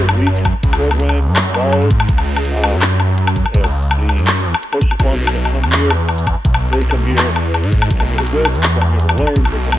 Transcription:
Already playing: detuned saw bass F#2, sub drop
0.09 low woodblock
0.27 closed hi-hat, low woodblock
0.36 closed hi-hat, shaker
0.45 kick, low woodblock
0.63 detuned saw bass C#2, kick, closed hi-hat
0.73 low woodblock
0.91 low woodblock, shaker
1.00 closed hi-hat
1.09 low woodblock
1.27 detuned saw bass F#2
1.36 clap, closed hi-hat, low woodblock
1.54 low woodblock
1.73 closed hi-hat, low woodblock
1.82 detuned saw bass G#2, closed hi-hat
1.91 kick
2.00 low woodblock
2.09 detuned saw bass C#2, kick, closed hi-hat
2.18 low woodblock
2.36 low woodblock, shaker
2.45 closed hi-hat
2.64 low woodblock
2.73 detuned saw bass F#2, shaker
2.82 clap, closed hi-hat, low woodblock
3.00 low woodblock
3.18 closed hi-hat
3.27 closed hi-hat, low woodblock, shaker
3.36 kick
3.46 low woodblock
3.54 detuned saw bass C#2, kick, closed hi-hat
3.64 low woodblock
3.82 shaker
3.91 closed hi-hat, low woodblock
4.09 low woodblock
4.18 detuned saw bass F#2, shaker
4.27 clap, closed hi-hat, low woodblock
4.45 detuned saw bass E2
4.54 low woodblock
4.63 closed hi-hat
4.73 closed hi-hat, low woodblock
4.81 kick
4.91 low woodblock
5.00 detuned saw bass B1, kick, closed hi-hat, low woodblock
5.27 low woodblock, shaker
5.36 closed hi-hat
5.45 low woodblock
5.64 detuned saw bass E2, low woodblock, shaker
5.72 clap, closed hi-hat
5.90 low woodblock
6.09 closed hi-hat, low woodblock
6.18 closed hi-hat, shaker
6.27 kick, low woodblock
6.45 detuned saw bass B1, kick, closed hi-hat
6.54 low woodblock
6.73 low woodblock, shaker
6.82 closed hi-hat
6.91 low woodblock
7.09 detuned saw bass E2
7.18 clap, closed hi-hat, low woodblock
7.36 low woodblock
7.54 closed hi-hat, low woodblock
7.64 detuned saw bass G#2, closed hi-hat
7.72 kick
7.82 low woodblock
7.91 detuned saw bass B1, kick, closed hi-hat
8.00 low woodblock
8.18 low woodblock, shaker
8.27 closed hi-hat
8.45 low woodblock
8.54 detuned saw bass E2, shaker
8.63 clap, closed hi-hat, low woodblock
8.82 low woodblock
9.00 closed hi-hat
9.09 closed hi-hat, low woodblock, shaker
9.18 kick
9.27 low woodblock
9.36 detuned saw bass B1, kick, closed hi-hat
9.45 low woodblock
9.64 shaker
9.72 closed hi-hat, low woodblock

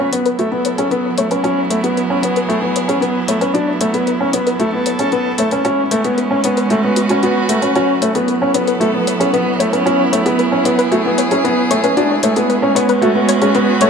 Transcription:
Already playing: analog synth bass F#1, string quartet F#3 B3 C#4 F#4 B4
0.12 grand piano B3, synth arpeggio sound C#5, closed hi-hat
0.26 string quartet E4 A4, synth arpeggio sound B4, closed hi-hat
0.39 grand piano A3, synth arpeggio sound F#4, closed hi-hat
0.52 grand piano B3
0.65 synth arpeggio sound C#5, closed hi-hat
0.78 grand piano C#4, synth arpeggio sound G#4, closed hi-hat
0.91 grand piano B3, synth arpeggio sound B4, closed hi-hat
1.18 grand piano A3, synth arpeggio sound C#5, closed hi-hat
1.31 grand piano C#4, synth arpeggio sound B4, closed hi-hat
1.44 analog synth bass C#2, grand piano C#4, synth arpeggio sound F#4, closed hi-hat
1.70 grand piano A3, synth arpeggio sound C#5, closed hi-hat
1.83 grand piano B3, synth arpeggio sound G#4, closed hi-hat
1.97 string quartet G#4, synth arpeggio sound B4, closed hi-hat
2.10 grand piano C#4
2.23 grand piano B3, synth arpeggio sound C#5, closed hi-hat
2.36 synth arpeggio sound B4, closed hi-hat
2.48 grand piano A3, synth arpeggio sound F#4, closed hi-hat
2.62 grand piano B3
2.76 synth arpeggio sound C#5, closed hi-hat
2.88 grand piano C#4, synth arpeggio sound G#4, closed hi-hat
3.01 grand piano B3, synth arpeggio sound B4, closed hi-hat
3.28 grand piano A3, synth arpeggio sound C#5, closed hi-hat
3.41 grand piano C#4, synth arpeggio sound B4, closed hi-hat
3.54 analog synth bass D2, grand piano D4, synth arpeggio sound F#4, closed hi-hat
3.81 grand piano A3, synth arpeggio sound C#5, closed hi-hat
3.94 grand piano B3, synth arpeggio sound A4, closed hi-hat
4.07 synth arpeggio sound B4, closed hi-hat
4.21 grand piano C#4
4.33 grand piano B3, synth arpeggio sound C#5, closed hi-hat
4.47 string quartet A4, synth arpeggio sound B4, closed hi-hat
4.59 grand piano A3, synth arpeggio sound F#4, closed hi-hat
4.73 grand piano B3
4.86 synth arpeggio sound C#5, closed hi-hat
4.99 grand piano C#4, synth arpeggio sound G#4, closed hi-hat
5.12 grand piano B3, synth arpeggio sound B4, closed hi-hat
5.38 grand piano A3, synth arpeggio sound C#5, closed hi-hat
5.51 grand piano C#4, synth arpeggio sound B4, closed hi-hat
5.65 analog synth bass A1, string quartet G#3, grand piano C#4, synth arpeggio sound F#4, closed hi-hat
5.75 string quartet C#4
5.91 grand piano A3, synth arpeggio sound C#5, closed hi-hat
6.04 grand piano B3, synth arpeggio sound A4, closed hi-hat
6.18 synth arpeggio sound B4, closed hi-hat
6.31 grand piano C#4
6.44 grand piano B3, synth arpeggio sound C#5, closed hi-hat
6.57 string quartet F#4 B4, synth arpeggio sound B4, closed hi-hat
6.70 grand piano A3, synth arpeggio sound F#4, closed hi-hat
6.84 grand piano B3
6.96 synth arpeggio sound F#4, closed hi-hat
7.09 grand piano C#4, synth arpeggio sound F#4, closed hi-hat
7.23 grand piano B3, synth arpeggio sound F#4, closed hi-hat
7.49 grand piano A3, synth arpeggio sound A4, closed hi-hat
7.62 grand piano C#4, synth arpeggio sound B4, closed hi-hat
7.76 analog synth bass F#1, string quartet F#3, grand piano C#4, synth arpeggio sound F#4, closed hi-hat
8.02 grand piano A3, string quartet B3 E4, synth arpeggio sound C#5, closed hi-hat
8.15 grand piano B3, synth arpeggio sound A4, closed hi-hat
8.28 synth arpeggio sound B4, closed hi-hat
8.34 string quartet A4
8.42 grand piano C#4
8.54 grand piano B3, synth arpeggio sound C#5, closed hi-hat
8.68 synth arpeggio sound B4, closed hi-hat
8.80 grand piano A3, synth arpeggio sound F#4, closed hi-hat
8.94 grand piano B3
9.07 synth arpeggio sound C#5, closed hi-hat
9.20 grand piano C#4, synth arpeggio sound G#4, closed hi-hat
9.33 grand piano B3, synth arpeggio sound B4, closed hi-hat
9.59 grand piano A3, synth arpeggio sound C#5, closed hi-hat
9.73 grand piano C#4, synth arpeggio sound B4, closed hi-hat
9.86 analog synth bass C#2, grand piano C#4, synth arpeggio sound F#4, closed hi-hat
10.12 grand piano A3, synth arpeggio sound C#5, closed hi-hat
10.26 grand piano B3, synth arpeggio sound G#4, closed hi-hat
10.35 string quartet G#4
10.39 synth arpeggio sound B4, closed hi-hat
10.52 grand piano C#4
10.65 grand piano B3, synth arpeggio sound C#5, closed hi-hat
10.78 synth arpeggio sound B4, closed hi-hat
10.91 grand piano A3, synth arpeggio sound F#4, closed hi-hat
11.06 grand piano B3
11.18 synth arpeggio sound C#5, closed hi-hat
11.31 grand piano C#4, synth arpeggio sound G#4, closed hi-hat
11.44 grand piano B3, synth arpeggio sound B4, closed hi-hat
11.71 grand piano A3, synth arpeggio sound C#5, closed hi-hat
11.84 grand piano C#4, synth arpeggio sound B4, closed hi-hat
11.97 analog synth bass D2, string quartet G#3, grand piano D4, synth arpeggio sound F#4, closed hi-hat
12.10 string quartet C#4
12.23 grand piano A3, synth arpeggio sound C#5, closed hi-hat
12.36 grand piano B3, synth arpeggio sound A4, closed hi-hat
12.49 synth arpeggio sound B4, closed hi-hat
12.62 grand piano C#4
12.75 grand piano B3, synth arpeggio sound C#5, closed hi-hat
12.89 string quartet F#4 B4, synth arpeggio sound B4, closed hi-hat
13.02 grand piano A3, synth arpeggio sound F#4, closed hi-hat
13.15 grand piano B3
13.29 synth arpeggio sound C#5, closed hi-hat
13.42 grand piano C#4, synth arpeggio sound G#4, closed hi-hat
13.55 grand piano B3, synth arpeggio sound B4, closed hi-hat
13.81 grand piano A3, synth arpeggio sound C#5, closed hi-hat

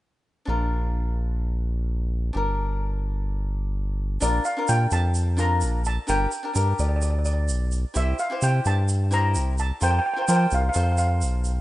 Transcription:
0.45 analog synth bass A#1, cavaquinho D4 F4 A#4
2.33 analog synth bass G1, cavaquinho D4 G4 A#4
4.20 analog synth bass A#1, cavaquinho D4 F4 A#4, steel pan D5, shaker
4.45 steel pan F5, shaker
4.57 cavaquinho D4 F4 A#4
4.68 analog synth bass A#2, steel pan G5, shaker
4.91 analog synth bass F2, steel pan A5, shaker
5.15 shaker
5.37 cavaquinho D4 F4 A#4, steel pan A#5, shaker
5.61 analog synth bass A#1, shaker
5.85 steel pan A5, shaker
6.07 analog synth bass G1, cavaquinho D4 G4 A#4, steel pan G5, shaker
6.32 shaker
6.43 cavaquinho D4 G4 A#4
6.53 analog synth bass G2, cavaquinho D4 G4 A#4, shaker
6.79 analog synth bass D2, steel pan D5, shaker
6.89 steel pan D5
6.96 steel pan D5
7.02 steel pan D5, shaker
7.10 steel pan D5
7.19 steel pan D5
7.25 steel pan D5, shaker
7.34 steel pan D5
7.48 analog synth bass B1, shaker
7.72 shaker
7.94 analog synth bass C2, cavaquinho E4 G4 C5, steel pan E5, shaker
8.19 steel pan F5, shaker
8.30 cavaquinho E4 G4 C5
8.42 analog synth bass C3, steel pan G5, shaker
8.65 analog synth bass G2, steel pan A5, shaker
8.88 shaker
9.11 cavaquinho E4 G4 C5, steel pan A#5, shaker
9.35 analog synth bass C2, shaker
9.58 steel pan A5, shaker
9.81 analog synth bass F2, cavaquinho F4 A#4 C5, steel pan G5, shaker
9.91 steel pan G5
9.99 steel pan G5
10.06 steel pan G5
10.14 cavaquinho F4 A#4, steel pan G5
10.18 cavaquinho C5, steel pan G5
10.28 analog synth bass F3, cavaquinho F4 A#4 C5, steel pan G5, shaker
10.36 steel pan G5
10.51 analog synth bass C2, steel pan F5, shaker
10.61 steel pan F5
10.69 steel pan F5
10.74 analog synth bass F2, cavaquinho F4 A4 C5, steel pan F5, shaker
10.84 steel pan F5
10.92 steel pan F5
10.98 steel pan F5, shaker
11.07 steel pan F5
11.21 analog synth bass B1, shaker
11.45 shaker

